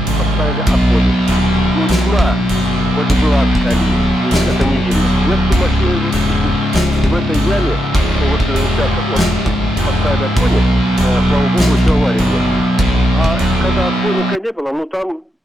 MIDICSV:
0, 0, Header, 1, 4, 480
1, 0, Start_track
1, 0, Tempo, 606673
1, 528, Time_signature, 4, 2, 24, 8
1, 11355, End_track
2, 0, Start_track
2, 0, Title_t, "Distorted electric guitar"
2, 0, Program_c, 0, 30
2, 0, Note_on_c, 0, 37, 90
2, 0, Note_on_c, 0, 44, 93
2, 0, Note_on_c, 0, 49, 98
2, 511, Note_off_c, 0, 37, 0
2, 515, Note_off_c, 0, 44, 0
2, 519, Note_off_c, 0, 49, 0
2, 534, Note_on_c, 0, 47, 80
2, 539, Note_on_c, 0, 54, 96
2, 549, Note_on_c, 0, 59, 99
2, 2436, Note_off_c, 0, 47, 0
2, 2438, Note_off_c, 0, 54, 0
2, 2443, Note_off_c, 0, 59, 0
2, 2449, Note_on_c, 0, 47, 87
2, 2461, Note_on_c, 0, 54, 92
2, 2468, Note_on_c, 0, 59, 94
2, 4353, Note_off_c, 0, 47, 0
2, 4359, Note_off_c, 0, 54, 0
2, 4362, Note_off_c, 0, 59, 0
2, 4366, Note_on_c, 0, 37, 83
2, 4375, Note_on_c, 0, 44, 87
2, 4383, Note_on_c, 0, 49, 102
2, 6270, Note_off_c, 0, 37, 0
2, 6275, Note_off_c, 0, 44, 0
2, 6279, Note_off_c, 0, 49, 0
2, 6283, Note_on_c, 0, 37, 83
2, 6293, Note_on_c, 0, 44, 103
2, 6297, Note_on_c, 0, 49, 103
2, 8189, Note_off_c, 0, 37, 0
2, 8194, Note_off_c, 0, 44, 0
2, 8196, Note_off_c, 0, 49, 0
2, 8200, Note_on_c, 0, 47, 84
2, 8208, Note_on_c, 0, 54, 95
2, 8216, Note_on_c, 0, 59, 89
2, 10107, Note_off_c, 0, 47, 0
2, 10111, Note_off_c, 0, 54, 0
2, 10116, Note_off_c, 0, 59, 0
2, 10118, Note_on_c, 0, 47, 90
2, 10125, Note_on_c, 0, 54, 85
2, 10135, Note_on_c, 0, 59, 93
2, 11355, Note_off_c, 0, 47, 0
2, 11355, Note_off_c, 0, 54, 0
2, 11355, Note_off_c, 0, 59, 0
2, 11355, End_track
3, 0, Start_track
3, 0, Title_t, "Fingered electric bass"
3, 0, Program_c, 1, 33
3, 58, Note_on_c, 1, 33, 87
3, 370, Note_off_c, 1, 33, 0
3, 533, Note_on_c, 1, 35, 86
3, 847, Note_off_c, 1, 35, 0
3, 1016, Note_on_c, 1, 27, 92
3, 1329, Note_off_c, 1, 27, 0
3, 1498, Note_on_c, 1, 35, 92
3, 1810, Note_off_c, 1, 35, 0
3, 1976, Note_on_c, 1, 30, 89
3, 2289, Note_off_c, 1, 30, 0
3, 2452, Note_on_c, 1, 35, 89
3, 2766, Note_off_c, 1, 35, 0
3, 2935, Note_on_c, 1, 27, 88
3, 3248, Note_off_c, 1, 27, 0
3, 3413, Note_on_c, 1, 27, 86
3, 3569, Note_off_c, 1, 27, 0
3, 3649, Note_on_c, 1, 30, 82
3, 3806, Note_off_c, 1, 30, 0
3, 3895, Note_on_c, 1, 27, 89
3, 4372, Note_off_c, 1, 27, 0
3, 4372, Note_on_c, 1, 25, 90
3, 4685, Note_off_c, 1, 25, 0
3, 4854, Note_on_c, 1, 28, 91
3, 5167, Note_off_c, 1, 28, 0
3, 5332, Note_on_c, 1, 25, 91
3, 5645, Note_off_c, 1, 25, 0
3, 5813, Note_on_c, 1, 32, 93
3, 6126, Note_off_c, 1, 32, 0
3, 6289, Note_on_c, 1, 25, 94
3, 6603, Note_off_c, 1, 25, 0
3, 6760, Note_on_c, 1, 28, 90
3, 7077, Note_off_c, 1, 28, 0
3, 7242, Note_on_c, 1, 28, 97
3, 7401, Note_off_c, 1, 28, 0
3, 7486, Note_on_c, 1, 32, 90
3, 7643, Note_off_c, 1, 32, 0
3, 7726, Note_on_c, 1, 28, 99
3, 8041, Note_off_c, 1, 28, 0
3, 8204, Note_on_c, 1, 35, 93
3, 8520, Note_off_c, 1, 35, 0
3, 8685, Note_on_c, 1, 27, 99
3, 9000, Note_off_c, 1, 27, 0
3, 9162, Note_on_c, 1, 35, 96
3, 9478, Note_off_c, 1, 35, 0
3, 9645, Note_on_c, 1, 30, 92
3, 9961, Note_off_c, 1, 30, 0
3, 10121, Note_on_c, 1, 35, 90
3, 10438, Note_off_c, 1, 35, 0
3, 10602, Note_on_c, 1, 27, 90
3, 10918, Note_off_c, 1, 27, 0
3, 11355, End_track
4, 0, Start_track
4, 0, Title_t, "Drums"
4, 52, Note_on_c, 9, 49, 60
4, 131, Note_off_c, 9, 49, 0
4, 526, Note_on_c, 9, 49, 55
4, 530, Note_on_c, 9, 36, 119
4, 605, Note_off_c, 9, 49, 0
4, 610, Note_off_c, 9, 36, 0
4, 1009, Note_on_c, 9, 49, 54
4, 1088, Note_off_c, 9, 49, 0
4, 1492, Note_on_c, 9, 49, 54
4, 1514, Note_on_c, 9, 38, 100
4, 1571, Note_off_c, 9, 49, 0
4, 1593, Note_off_c, 9, 38, 0
4, 1732, Note_on_c, 9, 36, 82
4, 1811, Note_off_c, 9, 36, 0
4, 1972, Note_on_c, 9, 49, 59
4, 2051, Note_off_c, 9, 49, 0
4, 2449, Note_on_c, 9, 49, 59
4, 2451, Note_on_c, 9, 36, 117
4, 2528, Note_off_c, 9, 49, 0
4, 2530, Note_off_c, 9, 36, 0
4, 2810, Note_on_c, 9, 36, 76
4, 2889, Note_off_c, 9, 36, 0
4, 2930, Note_on_c, 9, 49, 58
4, 3009, Note_off_c, 9, 49, 0
4, 3410, Note_on_c, 9, 49, 60
4, 3432, Note_on_c, 9, 38, 108
4, 3489, Note_off_c, 9, 49, 0
4, 3511, Note_off_c, 9, 38, 0
4, 3548, Note_on_c, 9, 38, 31
4, 3627, Note_off_c, 9, 38, 0
4, 3649, Note_on_c, 9, 36, 87
4, 3728, Note_off_c, 9, 36, 0
4, 3886, Note_on_c, 9, 49, 62
4, 3965, Note_off_c, 9, 49, 0
4, 4368, Note_on_c, 9, 49, 63
4, 4370, Note_on_c, 9, 36, 110
4, 4447, Note_off_c, 9, 49, 0
4, 4449, Note_off_c, 9, 36, 0
4, 4845, Note_on_c, 9, 49, 52
4, 4924, Note_off_c, 9, 49, 0
4, 5324, Note_on_c, 9, 49, 51
4, 5346, Note_on_c, 9, 38, 111
4, 5403, Note_off_c, 9, 49, 0
4, 5426, Note_off_c, 9, 38, 0
4, 5469, Note_on_c, 9, 38, 32
4, 5549, Note_off_c, 9, 38, 0
4, 5568, Note_on_c, 9, 36, 82
4, 5647, Note_off_c, 9, 36, 0
4, 5808, Note_on_c, 9, 49, 51
4, 5887, Note_off_c, 9, 49, 0
4, 6287, Note_on_c, 9, 36, 115
4, 6289, Note_on_c, 9, 49, 57
4, 6366, Note_off_c, 9, 36, 0
4, 6368, Note_off_c, 9, 49, 0
4, 6647, Note_on_c, 9, 36, 78
4, 6726, Note_off_c, 9, 36, 0
4, 6771, Note_on_c, 9, 49, 58
4, 6850, Note_off_c, 9, 49, 0
4, 7249, Note_on_c, 9, 49, 58
4, 7271, Note_on_c, 9, 38, 109
4, 7328, Note_off_c, 9, 49, 0
4, 7350, Note_off_c, 9, 38, 0
4, 7485, Note_on_c, 9, 36, 91
4, 7564, Note_off_c, 9, 36, 0
4, 7729, Note_on_c, 9, 49, 62
4, 7808, Note_off_c, 9, 49, 0
4, 8201, Note_on_c, 9, 49, 63
4, 8202, Note_on_c, 9, 36, 121
4, 8280, Note_off_c, 9, 49, 0
4, 8281, Note_off_c, 9, 36, 0
4, 8683, Note_on_c, 9, 49, 56
4, 8762, Note_off_c, 9, 49, 0
4, 9157, Note_on_c, 9, 49, 57
4, 9179, Note_on_c, 9, 38, 109
4, 9236, Note_off_c, 9, 49, 0
4, 9258, Note_off_c, 9, 38, 0
4, 9300, Note_on_c, 9, 38, 33
4, 9379, Note_off_c, 9, 38, 0
4, 9398, Note_on_c, 9, 36, 89
4, 9477, Note_off_c, 9, 36, 0
4, 9639, Note_on_c, 9, 49, 55
4, 9718, Note_off_c, 9, 49, 0
4, 10115, Note_on_c, 9, 49, 56
4, 10119, Note_on_c, 9, 36, 114
4, 10195, Note_off_c, 9, 49, 0
4, 10198, Note_off_c, 9, 36, 0
4, 10478, Note_on_c, 9, 36, 77
4, 10557, Note_off_c, 9, 36, 0
4, 10595, Note_on_c, 9, 49, 53
4, 10674, Note_off_c, 9, 49, 0
4, 11355, End_track
0, 0, End_of_file